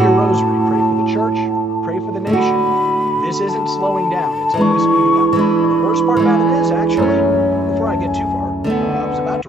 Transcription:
Already playing: nylon-string guitar A2 A3
0.00 nylon-string guitar F#4, flute A5
2.27 nylon-string guitar D3 A3
2.33 nylon-string guitar F#4
2.38 flute B5
3.49 flute A5
4.54 nylon-string guitar E3 G#3
4.61 nylon-string guitar D4, flute C#6
5.33 nylon-string guitar E3 G#3
5.39 nylon-string guitar D4, flute B5
6.17 nylon-string guitar E3 G#3
6.22 nylon-string guitar D4, flute G#5
6.97 nylon-string guitar F#2 A3
7.02 nylon-string guitar C#4, flute C#5
7.87 flute A5
8.07 flute G#5
8.64 nylon-string guitar D3 A3
8.70 nylon-string guitar B3, flute F#5

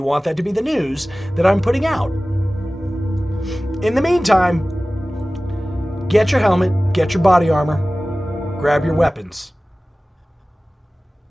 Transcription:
0.12 synth drone C2 G2, ambient pad C4, synth texture D#4 D#5
1.58 ambient pad F4
1.88 ambient pad A#4
5.12 ambient pad D#5

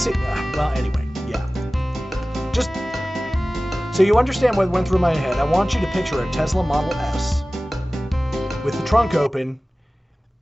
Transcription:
Already playing: tenor saxophone F4
0.11 upright bass G1, tenor saxophone G4, kick
0.36 upright bass A1, hollow-body jazz guitar G3 B3 D4 G4, closed hi-hat
0.54 upright bass B1, cross-stick
0.75 hollow-body jazz guitar G3 B3 D4 G4, closed hi-hat
0.94 upright bass D2, kick
1.15 hollow-body jazz guitar G3 B3 D4 G4, closed hi-hat
1.34 upright bass B1, cross-stick
1.55 hollow-body jazz guitar G3 B3 D4 G4, closed hi-hat
1.74 upright bass C2, tenor saxophone C4, kick
1.95 upright bass G1, hollow-body jazz guitar G3 C4 E4 G4, tenor saxophone C4, closed hi-hat
2.12 upright bass A1, tenor saxophone C4, cross-stick
2.35 hollow-body jazz guitar G3 C4 E4 G4, closed hi-hat
2.54 upright bass G1, tenor saxophone E4, kick
2.74 hollow-body jazz guitar G3 C4 E4 G4, closed hi-hat
2.94 upright bass G1, cross-stick
3.15 hollow-body jazz guitar G3 C4 E4 G4, closed hi-hat
3.34 upright bass F1, tenor saxophone F4, kick
3.54 upright bass G1, hollow-body jazz guitar F3 A3 C4 F4, closed hi-hat
3.72 upright bass A1, cross-stick
3.94 hollow-body jazz guitar F3 A3 C4 F4, closed hi-hat
4.13 upright bass C2, kick
4.34 hollow-body jazz guitar F3 A3 C4 F4, closed hi-hat
4.53 upright bass B1, cross-stick
4.74 hollow-body jazz guitar F3 A3 C4 F4, closed hi-hat
4.93 upright bass C2, tenor saxophone C4, kick
5.14 upright bass B1, hollow-body jazz guitar G3 C4 E4 G4, closed hi-hat
5.32 upright bass A1, tenor saxophone C4, cross-stick
5.54 hollow-body jazz guitar G3 C4 E4 G4, closed hi-hat
5.73 upright bass G1, tenor saxophone E4, kick
5.94 hollow-body jazz guitar G3 C4 E4 G4, closed hi-hat
6.13 upright bass F1, tenor saxophone C4, cross-stick
6.33 hollow-body jazz guitar G3 C4 E4 G4, closed hi-hat
6.52 upright bass G1, tenor saxophone D4, kick
6.73 upright bass A1, hollow-body jazz guitar G3 B3 D4 G4, closed hi-hat
6.91 upright bass B1, cross-stick
7.13 hollow-body jazz guitar G3 B3 D4 G4, closed hi-hat
7.32 upright bass D2, kick
7.53 hollow-body jazz guitar G3 B3 D4 G4, closed hi-hat
7.72 upright bass B1, cross-stick
7.93 hollow-body jazz guitar G3 B3 D4 G4, closed hi-hat
8.12 upright bass C2, tenor saxophone C4, kick
8.32 upright bass G1, hollow-body jazz guitar G3 C4 E4 G4, tonewheel organ E4 G4 C5, closed hi-hat
8.51 upright bass A1, tenor saxophone C4, cross-stick
8.72 hollow-body jazz guitar G3 C4 E4 G4, tonewheel organ E4 G4 C5, closed hi-hat
8.92 upright bass G1, tenor saxophone E4, kick
9.12 hollow-body jazz guitar G3 C4 E4 G4, tonewheel organ E4 G4 C5, closed hi-hat

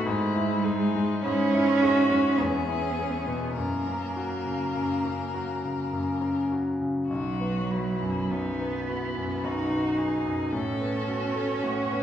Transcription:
0.05 grand piano G#2, cello G#3, violin E4
0.35 grand piano E4
0.64 violin D#4, grand piano G#4
0.95 grand piano G#3
1.23 grand piano G#2, cello C#4, violin E4
1.54 grand piano E4
1.81 violin F#4, grand piano G#4
2.10 grand piano G#3
2.37 grand piano E2, cello B3, violin G#4
2.47 cello C#4
2.56 cello B3
2.64 cello C#4, grand piano E4
2.74 cello B3
2.82 cello C#4
2.91 cello B3
2.99 cello C#4, grand piano G#4
3.11 cello B3
3.18 cello C#4
3.26 grand piano B2, cello B3
3.54 grand piano F#2, violin A#4
3.59 cello A#3
3.87 grand piano C#4
4.16 grand piano F#4
4.46 grand piano C#3
4.75 grand piano F#2
5.05 grand piano C#4
5.34 grand piano F#4
5.64 grand piano C#3
5.93 grand piano F#2
6.21 grand piano C#4
6.52 grand piano F#4
6.81 grand piano C#3
7.08 grand piano B1, cello F#3, violin F#4
7.41 grand piano B3
7.71 violin E4, grand piano F#4
8.02 grand piano F#2
8.31 grand piano B1, cello B3, violin D#4
8.61 grand piano B3
8.88 violin E4, grand piano F#4
9.16 grand piano F#2
9.44 grand piano B1, cello D#4, violin F#4
9.72 grand piano B3
9.98 grand piano F#4, violin G#4
10.26 grand piano F#2
10.52 grand piano A2, cello C#4, violin A4
10.80 grand piano B3
11.08 grand piano F#4
11.36 grand piano A3
11.63 grand piano A2, violin F#4
11.91 grand piano B3

